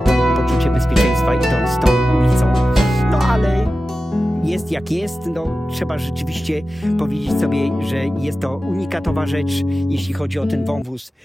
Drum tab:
SD |o-o-o-o-o-ooo-o-|----------------|----------------|
BD |o---o---o---o---|----------------|----------------|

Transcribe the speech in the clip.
po, poczucie bezpieczeństwa bezpieczeństwa idąc tą ulicą. No ale jest jak jest, no trzeba rzeczywiście powiedzieć sobie, że jest to unikatowa rzecz, jeśli chodzi o ten wąwóz.